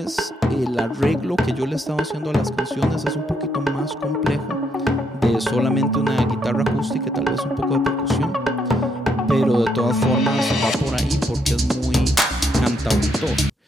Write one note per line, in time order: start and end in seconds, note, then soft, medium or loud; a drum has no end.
0.07 0.18 E4 medium
0.18 0.27 G#4 medium
0.18 cross-stick soft
0.31 0.41 E4 medium
0.42 0.47 E4 medium
0.42 low conga medium
0.55 0.59 E4 medium
0.66 0.75 G#4 medium
0.79 0.86 C#4 medium
0.79 cross-stick soft
0.90 0.95 D#4 medium
1.03 1.14 E4 medium
1.03 low conga medium
1.14 1.19 C#4 medium
1.38 1.43 D#4 medium
1.38 cross-stick soft
1.38 low conga medium
1.51 1.55 E4 medium
1.62 1.71 G#4 medium
1.75 1.79 C#4 medium
1.86 1.91 D#4 medium
1.99 2.10 E4 medium
1.99 cross-stick soft
2.10 2.19 G#4 medium
2.23 2.34 E4 medium
2.34 2.43 G#4 medium
2.34 low conga medium
2.47 2.55 G#4 medium
2.59 2.63 G#4 loud
2.59 cross-stick soft
2.71 2.75 C#4 medium
2.82 2.91 E4 loud
2.82 low conga medium
2.95 2.99 D#4 medium
3.06 3.11 C#4 medium
3.06 3.69 D#4 loud
3.06 cross-stick medium
3.31 3.35 F#4 medium
3.43 3.47 F#4 medium
3.54 3.63 C#5 medium
3.67 3.71 C#4 medium
3.67 cross-stick medium
3.78 4.41 D#4 loud
3.78 3.83 F#4 medium
3.91 4.02 A4 medium
4.02 4.11 C#5 medium
4.15 4.25 A4 medium
4.26 4.31 A4 medium
4.26 cross-stick medium
4.26 low conga medium
4.39 4.43 A4 medium
4.50 5.13 C#4 loud
4.50 4.59 C#5 medium
4.63 4.71 C#4 medium
4.74 4.79 F#4 medium
4.87 4.98 A4 medium
4.87 cross-stick medium
4.87 low conga medium
4.98 5.03 C#4 medium
5.22 6.92 A3 loud
5.22 5.27 F#4 medium
5.22 low conga medium
5.35 5.39 F#4 medium
5.46 5.55 C#5 medium
5.46 cross-stick medium
5.59 5.63 C#4 medium
5.71 5.75 F#4 medium
5.83 5.94 A4 medium
5.94 6.03 C#5 medium
6.07 6.17 A4 medium
6.07 cross-stick soft
6.18 6.23 A4 medium
6.18 low conga medium
6.31 6.35 A4 medium
6.42 6.51 C#5 medium
6.55 6.62 C#4 medium
6.66 6.71 F#4 medium
6.66 cross-stick soft
6.66 low conga medium
6.79 6.90 A4 medium
6.90 7.53 C#4 loud
6.90 6.95 C#4 medium
7.14 7.19 F#4 medium
7.27 7.31 F#4 medium
7.27 cross-stick soft
7.38 7.47 C#5 medium
7.51 7.55 C#4 medium
7.62 8.36 C#4 loud
7.62 7.67 F#4 medium
7.75 7.86 A4 medium
7.86 7.95 C#5 medium
7.86 cross-stick soft
7.99 8.09 A4 medium
8.10 8.15 A4 medium
8.10 low conga medium
8.23 8.27 A4 medium
8.34 9.08 B3 loud
8.34 8.43 C#5 medium
8.47 8.55 C#4 medium
8.47 cross-stick soft
8.58 8.63 F#4 medium
8.71 8.82 A4 medium
8.71 low conga medium
8.82 8.87 C#4 medium
9.06 10.65 A3 loud
9.06 9.11 F#4 medium
9.06 cross-stick soft
9.06 low conga medium
9.19 9.23 F#4 medium
9.30 9.39 C#5 medium
9.43 9.47 C#4 medium
9.54 9.59 F#4 medium
9.67 9.78 A4 medium
9.67 cross-stick soft
9.78 9.87 C#5 medium
9.78 reverse cymbal medium
9.91 10.01 A4 medium
10.02 10.11 A4 medium
10.02 low conga medium
10.15 10.25 C#4 medium
10.26 10.35 C#4 loud
10.26 cross-stick soft
10.39 10.49 C#4 loud
10.50 10.59 C#4 medium
10.50 low conga medium
10.62 10.70 A4 medium
10.74 10.79 C#4 medium
10.74 11.37 D#4 loud
10.74 kick loud
10.74 riser medium
10.74 shaker medium
10.86 10.94 C#2 medium
10.86 shaker soft
10.98 11.06 C#2 loud
10.98 11.03 D#4 medium
10.98 open hi-hat medium
11.10 11.18 C#2 medium
11.10 11.15 D#4 medium
11.10 shaker medium
11.22 11.31 G#4 medium
11.22 kick loud
11.22 shaker medium
11.35 11.42 C#2 medium
11.35 11.39 C#4 medium
11.35 shaker soft
11.46 11.54 C#2 loud
11.46 12.20 D#4 loud
11.46 11.51 D#4 medium
11.46 open hi-hat loud
11.59 11.66 C#2 medium
11.59 11.70 E4 medium
11.59 shaker medium
11.70 11.79 G#4 medium
11.70 kick loud
11.70 shaker medium
11.82 11.90 C#2 medium
11.82 11.93 E4 medium
11.82 shaker soft
11.94 12.02 C#2 loud
11.94 11.99 E4 medium
11.94 open hi-hat loud
11.94 low conga medium
12.06 12.14 C#2 medium
12.06 12.11 E4 medium
12.06 shaker medium
12.18 12.81 C#4 loud
12.18 12.27 G#4 medium
12.18 kick loud
12.18 clap loud
12.31 12.38 B1 medium
12.31 12.38 C#4 medium
12.31 shaker soft
12.42 12.50 C#2 loud
12.42 12.47 D#4 medium
12.42 open hi-hat loud
12.55 12.62 C#2 medium
12.55 12.66 E4 medium
12.55 low conga medium
12.55 shaker medium
12.66 12.71 C#4 medium
12.66 kick loud
12.66 shaker medium
12.79 12.86 C#2 medium
12.79 shaker soft
12.90 12.98 C#2 medium
12.90 13.50 G#3 loud
12.90 12.95 D#4 medium
12.90 open hi-hat loud
12.90 low conga medium
13.03 13.10 C#2 medium
13.03 13.07 D#4 medium
13.03 shaker medium
13.14 13.23 G#4 medium
13.14 kick loud
13.14 shaker medium
13.27 13.34 C#2 medium
13.27 13.31 C#4 medium
13.27 shaker soft
13.38 13.46 C#2 loud
13.38 13.43 D#4 medium
13.38 open hi-hat loud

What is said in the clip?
es el arreglo que yo le he estado haciendo a las canciones es un poquito más complejo de solamente una guitarra acústica y tal vez un poco de percusión pero de todas formas va por ahí porque es muy cantautor.